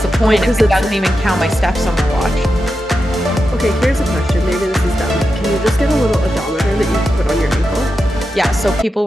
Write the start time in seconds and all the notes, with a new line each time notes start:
Already playing: G1 D5 G5 A5
0.02 closed hi-hat
0.14 kick, clap, closed hi-hat
0.25 G1 G3 A#3 D4 A4 E5, closed hi-hat
0.37 open hi-hat, ride
0.48 closed hi-hat
0.60 G1 G3 A#3 D4 A4 D5, kick, closed hi-hat
0.71 closed hi-hat
0.83 cross-stick, open hi-hat, ride
0.94 closed hi-hat
1.06 G2 G3 A#3 D4 A4 F5, kick, clap, closed hi-hat
1.17 closed hi-hat
1.29 open hi-hat, ride
1.41 G2 G3 A#3 D4 A4 E5, closed hi-hat
1.52 F1 F3 A3 C4 A4 C5 F5 C6, kick, closed hi-hat
1.64 closed hi-hat
1.75 F1 F3 A3 C4 A4 C5, cross-stick, open hi-hat, ride
1.87 closed hi-hat
1.98 kick, clap, closed hi-hat
2.10 F1 F3 A3 C4 A4 D5, closed hi-hat
2.21 open hi-hat, ride
2.33 closed hi-hat
2.44 F1 F3 A3 C4 A4 C5, kick, closed hi-hat
2.56 closed hi-hat
2.67 cross-stick, clap, open hi-hat, ride
2.79 closed hi-hat
2.90 F2 F3 A3 C4 A4 F5, kick, clap, closed hi-hat
3.02 closed hi-hat
3.14 open hi-hat, ride
3.25 F2 F3 A3 C4 A4 D5, closed hi-hat
3.37 D2 F3 A3 D4 A4 D5 F5 D6, kick, closed hi-hat
3.48 closed hi-hat
3.60 D2 F3 A3 D4 A4 D5, cross-stick, open hi-hat, ride
3.71 closed hi-hat
3.83 kick, clap, closed hi-hat
3.95 D2 F3 A3 D4 A4 E5, closed hi-hat
4.06 open hi-hat, ride
4.18 closed hi-hat
4.29 D2 F3 A3 D4 A4 D5, kick, closed hi-hat
4.41 closed hi-hat
4.52 cross-stick, open hi-hat, ride
4.64 closed hi-hat
4.75 D2 F3 A3 D4 A4 F5, kick, clap, closed hi-hat
4.87 closed hi-hat
4.98 open hi-hat, ride
5.10 D2 F3 A3 D4 A4 E5, closed hi-hat
5.21 A1 E3 A3 C#4 C#5 E5 C#6, kick, closed hi-hat
5.33 closed hi-hat
5.44 A1 E3 A3 C#4 A4 C#5, cross-stick, open hi-hat, ride
5.56 closed hi-hat
5.67 kick, clap, closed hi-hat
5.79 A1 E3 A3 C#4 A4 E5, closed hi-hat
5.90 open hi-hat, ride
6.02 closed hi-hat
6.13 A1 E3 A3 C#4 A4 C#5, kick, closed hi-hat
6.25 closed hi-hat
6.37 cross-stick, open hi-hat, ride
6.48 closed hi-hat
6.60 A1 E3 A3 C#4 A4 G5, kick, clap, closed hi-hat
6.71 closed hi-hat
6.83 open hi-hat, ride
6.94 A1 E3 A3 C#4 A4 E5, closed hi-hat
7.06 G1 G3 A#3 D4 A4 D5 G5 A5, kick, closed hi-hat
7.17 closed hi-hat
7.29 G1 G3 A#3 D4 A4 D5, cross-stick, open hi-hat, ride
7.41 closed hi-hat
7.52 kick, clap, closed hi-hat
7.64 G1 G3 A#3 D4 A4 E5, closed hi-hat
7.75 open hi-hat, ride
7.87 closed hi-hat
7.98 G1 G3 A#3 D4 A4 D5, kick, closed hi-hat
8.10 closed hi-hat
8.21 cross-stick, open hi-hat, ride
8.33 closed hi-hat
8.44 G1 G3 A#3 D4 A4 F5, kick, clap, closed hi-hat
8.56 closed hi-hat
8.68 open hi-hat, ride
8.79 G1 G3 A#3 D4 A4 E5, closed hi-hat